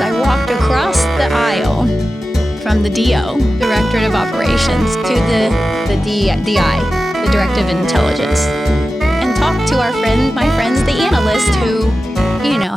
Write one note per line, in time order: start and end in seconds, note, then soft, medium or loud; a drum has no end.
0.00 0.12 E3 medium
0.00 0.13 A3 medium
0.00 0.12 C#4 medium
0.00 0.11 E4 medium
0.00 0.13 F#4 loud
0.12 0.23 A3 soft
0.12 0.23 C#4 medium
0.12 0.25 E4 medium
0.12 0.23 E4 medium
0.12 muted upright bass stroke medium
0.23 0.44 B1 medium
0.23 0.47 A2 medium
0.23 0.47 E3 medium
0.23 0.47 A3 medium
0.23 0.46 C#4 loud
0.23 0.46 C#4 medium
0.23 0.45 E4 medium
0.47 0.58 A3 soft
0.47 0.61 B3 loud
0.47 0.59 C#4 soft
0.47 0.59 E4 soft
0.58 0.79 C#2 medium
0.58 0.82 E3 medium
0.58 0.82 A3 medium
0.58 0.84 A3 medium
0.58 0.81 C#4 medium
0.58 0.80 E4 medium
0.81 0.96 F#3 medium
0.81 0.94 A3 soft
0.81 0.95 C#4 medium
0.81 0.94 E4 medium
0.94 1.35 D2 loud
0.94 1.17 D3 medium
0.94 1.18 E3 loud
0.94 1.17 A3 medium
0.94 1.16 D4 medium
0.94 1.15 F#4 medium
1.16 1.29 D3 medium
1.16 1.28 A3 soft
1.16 1.29 D4 soft
1.16 1.29 F#4 medium
1.29 1.52 D3 medium
1.29 1.64 D3 loud
1.29 1.52 A3 medium
1.29 1.51 D4 medium
1.29 1.51 F#4 medium
1.52 1.63 A3 soft
1.52 1.64 D4 medium
1.52 1.65 F#4 medium
1.52 muted upright bass stroke medium
1.64 2.05 A1 medium
1.64 1.87 D3 loud
1.64 1.87 A3 medium
1.64 1.86 D4 medium
1.64 1.85 F#4 medium
1.86 1.99 A3 soft
1.86 1.99 D4 medium
1.86 1.99 F#4 medium
1.99 2.22 D3 medium
1.99 2.22 A3 medium
1.99 2.21 D4 medium
1.99 2.20 F#4 medium
2.21 2.33 A3 soft
2.21 2.34 D4 medium
2.21 2.34 F#4 medium
2.21 muted upright bass stroke medium
2.34 2.50 D2 loud
2.34 2.57 D3 loud
2.34 2.58 A3 loud
2.34 2.56 D4 loud
2.34 2.55 F#4 loud
2.57 2.69 A3 medium
2.57 2.70 D4 medium
2.57 2.70 F#4 medium
2.69 2.89 D2 medium
2.69 2.93 D3 medium
2.69 2.93 A3 medium
2.69 2.92 D4 medium
2.69 2.91 F#4 medium
2.92 3.04 A3 medium
2.92 3.04 D4 medium
2.92 3.04 F#4 medium
3.04 3.24 C#2 medium
3.04 3.27 D3 loud
3.04 3.28 A3 loud
3.04 3.27 D4 loud
3.04 3.26 F#4 loud
3.27 3.39 A3 medium
3.27 3.40 D4 medium
3.27 3.40 F#4 medium
3.27 muted upright bass stroke medium
3.40 3.59 B1 medium
3.40 3.63 D3 medium
3.40 3.63 A3 medium
3.40 3.63 D4 medium
3.40 3.62 F#4 medium
3.63 3.75 A3 soft
3.63 3.76 D4 medium
3.63 3.75 F#4 medium
3.63 3.99 B4 loud
3.63 muted upright bass stroke medium
3.75 4.16 A1 loud
3.75 3.98 A2 medium
3.75 3.98 E3 medium
3.75 3.99 A3 loud
3.75 3.98 C#4 loud
3.75 3.97 E4 medium
3.98 4.10 A3 soft
3.98 4.11 C#4 soft
3.98 4.11 E4 medium
3.98 4.11 A4 loud
4.10 4.33 E3 medium
4.10 4.33 A3 medium
4.10 4.32 C#4 medium
4.10 4.31 E4 medium
4.10 4.32 F#4 loud
4.32 4.44 A3 medium
4.32 4.44 C#4 medium
4.32 4.45 E4 medium
4.32 4.47 E4 medium
4.32 muted upright bass stroke medium
4.45 4.86 E1 medium
4.45 4.68 A2 medium
4.45 4.68 E3 medium
4.45 4.68 A3 medium
4.45 4.70 C#4 loud
4.45 4.67 C#4 medium
4.45 4.66 E4 loud
4.67 4.79 A3 soft
4.67 4.83 B3 loud
4.67 4.79 C#4 medium
4.67 4.80 E4 medium
4.80 5.03 E3 medium
4.80 5.03 A3 medium
4.80 5.03 C#4 medium
4.80 5.02 E4 medium
5.02 5.17 F#3 loud
5.02 5.15 A3 soft
5.02 5.15 C#4 medium
5.02 5.15 E4 medium
5.02 muted upright bass stroke medium
5.15 5.31 A1 loud
5.15 5.38 A2 loud
5.15 5.38 E3 loud
5.15 5.38 A3 medium
5.15 5.38 C#4 medium
5.15 5.37 E4 loud
5.38 5.52 C3 loud
5.38 5.50 A3 soft
5.38 5.51 C#4 medium
5.38 5.51 E4 medium
5.38 muted upright bass stroke medium
5.50 5.70 A1 loud
5.50 5.85 E3 loud
5.50 5.73 E3 medium
5.50 5.74 A3 medium
5.50 5.73 C#4 medium
5.50 5.72 E4 medium
5.72 5.85 A3 soft
5.72 5.86 C#4 medium
5.72 5.86 E4 medium
5.72 muted upright bass stroke medium
5.85 6.05 G1 medium
5.85 6.08 A2 medium
5.85 6.08 E3 medium
5.85 6.09 A3 medium
5.85 6.08 C#4 medium
5.85 6.07 E4 medium
6.08 6.20 A3 soft
6.08 6.21 C#4 medium
6.08 6.21 E4 medium
6.08 muted upright bass stroke medium
6.20 6.40 F#1 medium
6.20 6.43 E3 medium
6.20 6.44 A3 medium
6.20 6.43 C#4 medium
6.20 6.43 E4 medium
6.44 6.57 A3 medium
6.44 6.57 C#4 medium
6.44 6.56 E4 medium
6.56 6.96 E1 loud
6.56 6.79 E2 medium
6.56 6.79 B2 medium
6.56 6.79 E3 medium
6.56 6.78 G#3 loud
6.56 6.78 B3 loud
6.56 6.77 E4 loud
6.56 6.80 C#5 loud
6.79 6.90 E3 soft
6.79 6.91 G#3 soft
6.79 6.91 B3 medium
6.79 6.91 E4 medium
6.79 6.91 B4 medium
6.91 7.14 E3 medium
6.91 7.14 G#3 medium
6.91 7.14 B3 medium
6.91 7.13 E4 medium
6.91 7.13 F#4 loud
7.13 7.25 E3 medium
7.13 7.25 G#3 medium
7.13 7.25 B3 medium
7.13 7.26 E4 medium
7.13 7.25 E4 medium
7.13 muted upright bass stroke medium
7.26 7.66 B1 medium
7.26 7.48 E2 medium
7.26 7.49 B2 medium
7.26 7.49 E3 medium
7.26 7.48 G#3 loud
7.26 7.48 B3 medium
7.26 7.50 C#4 loud
7.26 7.47 E4 loud
7.48 7.59 E3 soft
7.48 7.60 G#3 soft
7.48 7.62 B3 loud
7.48 7.61 B3 soft
7.48 7.61 E4 medium
7.60 7.83 E3 medium
7.60 7.85 F#3 medium
7.60 7.83 G#3 medium
7.60 7.82 B3 medium
7.60 7.81 E4 medium
7.83 7.97 E3 loud
7.83 7.95 E3 soft
7.83 7.95 G#3 medium
7.83 7.96 B3 medium
7.83 7.96 E4 medium
7.83 muted upright bass stroke medium
7.95 8.12 D2 loud
7.95 8.18 D3 loud
7.95 8.18 D3 medium
7.95 8.19 A3 medium
7.95 8.18 D4 medium
7.95 8.17 F#4 medium
8.18 8.86 D3 loud
8.18 8.30 A3 soft
8.18 8.30 D4 medium
8.18 8.31 F#4 medium
8.18 muted upright bass stroke medium
8.30 8.50 D2 medium
8.30 8.53 D3 medium
8.30 8.54 A3 medium
8.30 8.53 D4 medium
8.30 8.52 F#4 medium
8.53 8.65 A3 soft
8.53 8.65 D4 medium
8.53 8.66 F#4 medium
8.65 8.85 C#2 medium
8.65 8.88 D3 medium
8.65 8.89 A3 loud
8.65 8.88 D4 loud
8.65 8.87 F#4 loud
8.88 9.00 A3 medium
8.88 9.00 D4 medium
8.88 9.01 F#4 medium
8.88 muted upright bass stroke medium
9.00 9.20 B1 medium
9.00 9.23 D3 medium
9.00 9.24 A3 medium
9.00 9.23 D4 medium
9.00 9.25 E4 loud
9.00 9.22 F#4 medium
9.23 9.35 A3 soft
9.23 9.36 D4 soft
9.23 9.36 F#4 medium
9.23 9.58 F#4 medium
9.35 9.76 A1 loud
9.35 9.58 A2 medium
9.35 9.59 E3 medium
9.35 9.58 A3 medium
9.35 9.57 C#4 loud
9.35 9.56 E4 loud
9.58 9.71 C#4 soft
9.58 9.71 E4 medium
9.58 9.73 A4 medium
9.70 9.93 E3 medium
9.70 9.93 A3 medium
9.70 9.93 C#4 medium
9.70 9.91 E4 medium
9.70 9.95 B4 loud
9.92 10.05 A3 medium
9.92 10.06 C#4 medium
9.92 10.06 E4 medium
9.92 10.28 A4 loud
9.92 muted upright bass stroke medium
10.05 10.26 G1 medium
10.05 10.28 A2 medium
10.05 10.29 E3 loud
10.05 10.29 A3 medium
10.05 10.28 C#4 medium
10.05 10.27 E4 loud
10.28 10.40 A3 soft
10.28 10.40 C#4 medium
10.28 10.41 E4 medium
10.28 muted upright bass stroke medium
10.41 10.60 F#1 medium
10.41 10.63 E3 medium
10.41 10.64 A3 medium
10.41 10.63 C#4 medium
10.41 10.63 E4 loud
10.41 10.63 E4 medium
10.63 10.76 A3 soft
10.63 10.77 C#4 medium
10.63 10.76 E4 medium
10.63 10.98 F#4 medium
10.63 muted upright bass stroke medium
10.76 10.92 E1 loud
10.76 10.99 E2 medium
10.76 10.99 B2 loud
10.76 10.99 E3 medium
10.76 10.99 G#3 medium
10.76 10.99 B3 loud
10.76 10.98 E4 loud
10.98 11.10 E3 medium
10.98 11.11 G#3 medium
10.98 11.11 B3 medium
10.98 11.11 E4 medium
10.98 11.13 G4 loud
10.98 muted upright bass stroke medium
11.11 11.30 D2 loud
11.11 11.34 E3 medium
11.11 11.34 G#3 medium
11.11 11.34 B3 medium
11.11 11.33 E4 medium
11.11 11.33 B4 loud
11.34 11.46 E3 soft
11.34 11.45 G#3 medium
11.34 11.46 B3 medium
11.34 11.46 E4 medium
11.34 11.68 G#4 loud
11.34 muted upright bass stroke medium
11.46 11.65 C#2 loud
11.46 11.69 E2 medium
11.46 11.69 B2 loud
11.46 11.69 E3 medium
11.46 11.69 G#3 medium
11.46 11.68 B3 medium
11.46 11.67 E4 loud
11.69 11.79 E3 soft
11.69 11.80 G#3 soft
11.69 11.80 B3 medium
11.69 11.81 E4 medium
11.69 muted upright bass stroke medium
11.81 12.01 B1 medium
11.81 12.04 E3 medium
11.81 12.03 G#3 medium
11.81 12.02 B3 medium
11.81 12.02 E4 medium
12.03 12.14 E3 soft
12.03 12.15 G#3 medium
12.03 12.16 B3 medium
12.03 12.15 E4 medium
12.03 muted upright bass stroke medium
12.15 12.38 A1 medium
12.15 12.38 A2 medium
12.15 12.38 E3 medium
12.15 12.38 F#3 loud
12.15 12.38 A3 medium
12.15 12.38 C#4 loud
12.15 12.37 E4 loud
12.38 12.50 A3 soft
12.38 12.53 B3 medium
12.38 12.50 C#4 soft
12.38 12.51 E4 medium
12.38 muted upright bass stroke medium
12.50 12.64 D2 loud
12.50 12.64 E3 medium
12.50 12.64 A3 medium
12.50 12.64 C#4 medium
12.50 12.64 C#4 loud
12.50 12.64 E4 medium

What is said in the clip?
I walked across the aisle from the DO, Directorate of Operations, to the the DI, the Directive of Intelligence, mm-hmm. and talked to our friend, my friends, the analyst, who, you know